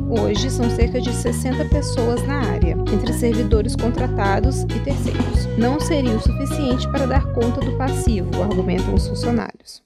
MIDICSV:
0, 0, Header, 1, 5, 480
1, 0, Start_track
1, 0, Tempo, 453172
1, 1820, Time_signature, 4, 2, 24, 8
1, 9956, End_track
2, 0, Start_track
2, 0, Title_t, "Tonewheel organ"
2, 0, Program_c, 0, 16
2, 0, Note_on_c, 0, 61, 75
2, 198, Note_on_c, 0, 64, 76
2, 201, Note_off_c, 0, 61, 0
2, 396, Note_off_c, 0, 64, 0
2, 398, Note_on_c, 0, 66, 80
2, 1104, Note_off_c, 0, 66, 0
2, 1640, Note_on_c, 0, 70, 102
2, 1832, Note_on_c, 0, 71, 107
2, 1837, Note_off_c, 0, 70, 0
2, 2541, Note_off_c, 0, 71, 0
2, 2599, Note_on_c, 0, 68, 96
2, 2791, Note_on_c, 0, 66, 96
2, 2797, Note_off_c, 0, 68, 0
2, 3265, Note_on_c, 0, 63, 85
2, 3279, Note_off_c, 0, 66, 0
2, 3750, Note_on_c, 0, 61, 80
2, 3757, Note_off_c, 0, 63, 0
2, 4030, Note_off_c, 0, 61, 0
2, 4030, Note_on_c, 0, 64, 75
2, 4213, Note_off_c, 0, 64, 0
2, 4235, Note_on_c, 0, 66, 75
2, 4942, Note_off_c, 0, 66, 0
2, 5488, Note_on_c, 0, 68, 86
2, 5662, Note_off_c, 0, 68, 0
2, 5685, Note_on_c, 0, 71, 101
2, 6446, Note_on_c, 0, 73, 95
2, 6451, Note_off_c, 0, 71, 0
2, 6621, Note_off_c, 0, 73, 0
2, 6664, Note_on_c, 0, 75, 108
2, 6924, Note_off_c, 0, 75, 0
2, 6936, Note_on_c, 0, 75, 120
2, 7603, Note_on_c, 0, 73, 94
2, 7619, Note_off_c, 0, 75, 0
2, 8084, Note_on_c, 0, 70, 83
2, 8085, Note_off_c, 0, 73, 0
2, 8330, Note_off_c, 0, 70, 0
2, 8351, Note_on_c, 0, 66, 85
2, 9314, Note_on_c, 0, 70, 91
2, 9332, Note_off_c, 0, 66, 0
2, 9509, Note_on_c, 0, 71, 93
2, 9513, Note_off_c, 0, 70, 0
2, 9956, Note_off_c, 0, 71, 0
2, 9956, End_track
3, 0, Start_track
3, 0, Title_t, "Clean electric guitar"
3, 0, Program_c, 1, 27
3, 168, Note_on_c, 1, 61, 73
3, 174, Note_on_c, 1, 66, 76
3, 185, Note_on_c, 1, 70, 91
3, 300, Note_off_c, 1, 61, 0
3, 304, Note_off_c, 1, 66, 0
3, 309, Note_off_c, 1, 70, 0
3, 665, Note_on_c, 1, 61, 66
3, 670, Note_on_c, 1, 66, 80
3, 681, Note_on_c, 1, 70, 84
3, 789, Note_off_c, 1, 61, 0
3, 792, Note_off_c, 1, 66, 0
3, 797, Note_off_c, 1, 70, 0
3, 1123, Note_on_c, 1, 61, 92
3, 1133, Note_on_c, 1, 66, 87
3, 1141, Note_on_c, 1, 70, 100
3, 1258, Note_off_c, 1, 61, 0
3, 1263, Note_off_c, 1, 66, 0
3, 1267, Note_off_c, 1, 70, 0
3, 1606, Note_on_c, 1, 61, 82
3, 1615, Note_on_c, 1, 66, 84
3, 1623, Note_on_c, 1, 70, 97
3, 1740, Note_off_c, 1, 61, 0
3, 1745, Note_off_c, 1, 66, 0
3, 1748, Note_off_c, 1, 70, 0
3, 2084, Note_on_c, 1, 63, 81
3, 2094, Note_on_c, 1, 68, 85
3, 2102, Note_on_c, 1, 71, 81
3, 2219, Note_off_c, 1, 63, 0
3, 2224, Note_off_c, 1, 68, 0
3, 2228, Note_off_c, 1, 71, 0
3, 2553, Note_on_c, 1, 63, 68
3, 2569, Note_on_c, 1, 68, 86
3, 2574, Note_on_c, 1, 71, 69
3, 2693, Note_off_c, 1, 63, 0
3, 2701, Note_off_c, 1, 68, 0
3, 2704, Note_off_c, 1, 71, 0
3, 3037, Note_on_c, 1, 63, 93
3, 3048, Note_on_c, 1, 68, 89
3, 3060, Note_on_c, 1, 71, 112
3, 3175, Note_off_c, 1, 63, 0
3, 3181, Note_off_c, 1, 68, 0
3, 3187, Note_off_c, 1, 71, 0
3, 3517, Note_on_c, 1, 63, 80
3, 3529, Note_on_c, 1, 68, 85
3, 3538, Note_on_c, 1, 71, 91
3, 3656, Note_off_c, 1, 63, 0
3, 3661, Note_off_c, 1, 68, 0
3, 3666, Note_off_c, 1, 71, 0
3, 4013, Note_on_c, 1, 64, 69
3, 4024, Note_on_c, 1, 68, 72
3, 4031, Note_on_c, 1, 71, 81
3, 4144, Note_off_c, 1, 64, 0
3, 4149, Note_off_c, 1, 68, 0
3, 4152, Note_off_c, 1, 71, 0
3, 4499, Note_on_c, 1, 64, 71
3, 4513, Note_on_c, 1, 68, 83
3, 4516, Note_on_c, 1, 71, 74
3, 4626, Note_off_c, 1, 64, 0
3, 4633, Note_off_c, 1, 68, 0
3, 4635, Note_off_c, 1, 71, 0
3, 4974, Note_on_c, 1, 64, 83
3, 4987, Note_on_c, 1, 68, 86
3, 4993, Note_on_c, 1, 71, 97
3, 5104, Note_off_c, 1, 64, 0
3, 5110, Note_off_c, 1, 68, 0
3, 5113, Note_off_c, 1, 71, 0
3, 5448, Note_on_c, 1, 64, 87
3, 5459, Note_on_c, 1, 68, 86
3, 5467, Note_on_c, 1, 71, 102
3, 5581, Note_off_c, 1, 64, 0
3, 5586, Note_off_c, 1, 68, 0
3, 5590, Note_off_c, 1, 71, 0
3, 5940, Note_on_c, 1, 63, 74
3, 5950, Note_on_c, 1, 66, 77
3, 5957, Note_on_c, 1, 71, 82
3, 6067, Note_off_c, 1, 63, 0
3, 6072, Note_off_c, 1, 66, 0
3, 6075, Note_off_c, 1, 71, 0
3, 6413, Note_on_c, 1, 63, 74
3, 6422, Note_on_c, 1, 66, 81
3, 6431, Note_on_c, 1, 71, 84
3, 6543, Note_off_c, 1, 63, 0
3, 6547, Note_off_c, 1, 66, 0
3, 6552, Note_off_c, 1, 71, 0
3, 6892, Note_on_c, 1, 63, 93
3, 6903, Note_on_c, 1, 66, 96
3, 6914, Note_on_c, 1, 71, 99
3, 7023, Note_off_c, 1, 63, 0
3, 7028, Note_off_c, 1, 66, 0
3, 7034, Note_off_c, 1, 71, 0
3, 7373, Note_on_c, 1, 63, 100
3, 7382, Note_on_c, 1, 66, 100
3, 7393, Note_on_c, 1, 71, 109
3, 7503, Note_off_c, 1, 63, 0
3, 7507, Note_off_c, 1, 66, 0
3, 7513, Note_off_c, 1, 71, 0
3, 7851, Note_on_c, 1, 61, 72
3, 7856, Note_on_c, 1, 66, 80
3, 7864, Note_on_c, 1, 70, 84
3, 7982, Note_off_c, 1, 61, 0
3, 7984, Note_off_c, 1, 66, 0
3, 7988, Note_off_c, 1, 70, 0
3, 8340, Note_on_c, 1, 61, 72
3, 8351, Note_on_c, 1, 66, 73
3, 8354, Note_on_c, 1, 70, 79
3, 8467, Note_off_c, 1, 61, 0
3, 8472, Note_off_c, 1, 66, 0
3, 8473, Note_off_c, 1, 70, 0
3, 8822, Note_on_c, 1, 61, 87
3, 8828, Note_on_c, 1, 66, 91
3, 8836, Note_on_c, 1, 70, 101
3, 8947, Note_off_c, 1, 61, 0
3, 8950, Note_off_c, 1, 66, 0
3, 8954, Note_off_c, 1, 70, 0
3, 9300, Note_on_c, 1, 61, 85
3, 9310, Note_on_c, 1, 66, 87
3, 9317, Note_on_c, 1, 70, 91
3, 9426, Note_off_c, 1, 61, 0
3, 9431, Note_off_c, 1, 66, 0
3, 9434, Note_off_c, 1, 70, 0
3, 9778, Note_on_c, 1, 63, 78
3, 9783, Note_on_c, 1, 68, 70
3, 9794, Note_on_c, 1, 71, 80
3, 9905, Note_off_c, 1, 63, 0
3, 9907, Note_off_c, 1, 68, 0
3, 9913, Note_off_c, 1, 71, 0
3, 9956, End_track
4, 0, Start_track
4, 0, Title_t, "Fingered electric bass"
4, 0, Program_c, 2, 33
4, 0, Note_on_c, 2, 30, 97
4, 305, Note_off_c, 2, 30, 0
4, 380, Note_on_c, 2, 32, 98
4, 788, Note_off_c, 2, 32, 0
4, 859, Note_on_c, 2, 34, 91
4, 1267, Note_off_c, 2, 34, 0
4, 1334, Note_on_c, 2, 39, 95
4, 1744, Note_off_c, 2, 39, 0
4, 1815, Note_on_c, 2, 32, 104
4, 2225, Note_off_c, 2, 32, 0
4, 2301, Note_on_c, 2, 34, 84
4, 2708, Note_off_c, 2, 34, 0
4, 2775, Note_on_c, 2, 32, 82
4, 3185, Note_off_c, 2, 32, 0
4, 3255, Note_on_c, 2, 35, 92
4, 3665, Note_off_c, 2, 35, 0
4, 3733, Note_on_c, 2, 28, 110
4, 4144, Note_off_c, 2, 28, 0
4, 4218, Note_on_c, 2, 32, 93
4, 4626, Note_off_c, 2, 32, 0
4, 4701, Note_on_c, 2, 34, 73
4, 5109, Note_off_c, 2, 34, 0
4, 5178, Note_on_c, 2, 30, 95
4, 5586, Note_off_c, 2, 30, 0
4, 5658, Note_on_c, 2, 35, 98
4, 6066, Note_off_c, 2, 35, 0
4, 6137, Note_on_c, 2, 34, 97
4, 6546, Note_off_c, 2, 34, 0
4, 6626, Note_on_c, 2, 35, 78
4, 7031, Note_off_c, 2, 35, 0
4, 7104, Note_on_c, 2, 37, 93
4, 7337, Note_off_c, 2, 37, 0
4, 7376, Note_on_c, 2, 39, 89
4, 7548, Note_off_c, 2, 39, 0
4, 7585, Note_on_c, 2, 30, 93
4, 7990, Note_off_c, 2, 30, 0
4, 8062, Note_on_c, 2, 32, 95
4, 8468, Note_off_c, 2, 32, 0
4, 8544, Note_on_c, 2, 30, 90
4, 8950, Note_off_c, 2, 30, 0
4, 9024, Note_on_c, 2, 34, 88
4, 9257, Note_off_c, 2, 34, 0
4, 9301, Note_on_c, 2, 32, 86
4, 9471, Note_off_c, 2, 32, 0
4, 9500, Note_on_c, 2, 32, 97
4, 9907, Note_off_c, 2, 32, 0
4, 9956, End_track
5, 0, Start_track
5, 0, Title_t, "Drums"
5, 175, Note_on_c, 9, 42, 88
5, 281, Note_off_c, 9, 42, 0
5, 379, Note_on_c, 9, 37, 109
5, 485, Note_off_c, 9, 37, 0
5, 660, Note_on_c, 9, 42, 83
5, 766, Note_off_c, 9, 42, 0
5, 863, Note_on_c, 9, 36, 110
5, 969, Note_off_c, 9, 36, 0
5, 1137, Note_on_c, 9, 42, 91
5, 1243, Note_off_c, 9, 42, 0
5, 1339, Note_on_c, 9, 37, 113
5, 1445, Note_off_c, 9, 37, 0
5, 1629, Note_on_c, 9, 46, 56
5, 1735, Note_off_c, 9, 46, 0
5, 1819, Note_on_c, 9, 36, 108
5, 1821, Note_on_c, 9, 44, 56
5, 1925, Note_off_c, 9, 36, 0
5, 1927, Note_off_c, 9, 44, 0
5, 2092, Note_on_c, 9, 42, 92
5, 2198, Note_off_c, 9, 42, 0
5, 2296, Note_on_c, 9, 37, 105
5, 2402, Note_off_c, 9, 37, 0
5, 2572, Note_on_c, 9, 42, 77
5, 2678, Note_off_c, 9, 42, 0
5, 2776, Note_on_c, 9, 36, 101
5, 2882, Note_off_c, 9, 36, 0
5, 3047, Note_on_c, 9, 42, 91
5, 3153, Note_off_c, 9, 42, 0
5, 3247, Note_on_c, 9, 37, 111
5, 3352, Note_off_c, 9, 37, 0
5, 3535, Note_on_c, 9, 42, 100
5, 3641, Note_off_c, 9, 42, 0
5, 3733, Note_on_c, 9, 36, 107
5, 3838, Note_off_c, 9, 36, 0
5, 4008, Note_on_c, 9, 42, 97
5, 4114, Note_off_c, 9, 42, 0
5, 4213, Note_on_c, 9, 37, 111
5, 4319, Note_off_c, 9, 37, 0
5, 4497, Note_on_c, 9, 42, 81
5, 4603, Note_off_c, 9, 42, 0
5, 4701, Note_on_c, 9, 36, 107
5, 4807, Note_off_c, 9, 36, 0
5, 4978, Note_on_c, 9, 42, 100
5, 5084, Note_off_c, 9, 42, 0
5, 5186, Note_on_c, 9, 38, 54
5, 5292, Note_off_c, 9, 38, 0
5, 5349, Note_on_c, 9, 38, 65
5, 5455, Note_off_c, 9, 38, 0
5, 5505, Note_on_c, 9, 38, 107
5, 5611, Note_off_c, 9, 38, 0
5, 5661, Note_on_c, 9, 49, 76
5, 5662, Note_on_c, 9, 36, 109
5, 5767, Note_off_c, 9, 49, 0
5, 5768, Note_off_c, 9, 36, 0
5, 5945, Note_on_c, 9, 42, 87
5, 6051, Note_off_c, 9, 42, 0
5, 6156, Note_on_c, 9, 37, 106
5, 6262, Note_off_c, 9, 37, 0
5, 6429, Note_on_c, 9, 42, 80
5, 6535, Note_off_c, 9, 42, 0
5, 6536, Note_on_c, 9, 37, 64
5, 6629, Note_on_c, 9, 36, 107
5, 6642, Note_off_c, 9, 37, 0
5, 6735, Note_off_c, 9, 36, 0
5, 6907, Note_on_c, 9, 42, 86
5, 7013, Note_off_c, 9, 42, 0
5, 7101, Note_on_c, 9, 37, 115
5, 7206, Note_off_c, 9, 37, 0
5, 7383, Note_on_c, 9, 42, 104
5, 7489, Note_off_c, 9, 42, 0
5, 7585, Note_on_c, 9, 36, 111
5, 7691, Note_off_c, 9, 36, 0
5, 7859, Note_on_c, 9, 42, 91
5, 7965, Note_off_c, 9, 42, 0
5, 8065, Note_on_c, 9, 37, 100
5, 8171, Note_off_c, 9, 37, 0
5, 8341, Note_on_c, 9, 42, 76
5, 8447, Note_off_c, 9, 42, 0
5, 8547, Note_on_c, 9, 36, 109
5, 8653, Note_off_c, 9, 36, 0
5, 8820, Note_on_c, 9, 42, 88
5, 8926, Note_off_c, 9, 42, 0
5, 9015, Note_on_c, 9, 37, 126
5, 9121, Note_off_c, 9, 37, 0
5, 9299, Note_on_c, 9, 42, 105
5, 9405, Note_off_c, 9, 42, 0
5, 9499, Note_on_c, 9, 36, 111
5, 9605, Note_off_c, 9, 36, 0
5, 9780, Note_on_c, 9, 42, 79
5, 9886, Note_off_c, 9, 42, 0
5, 9956, End_track
0, 0, End_of_file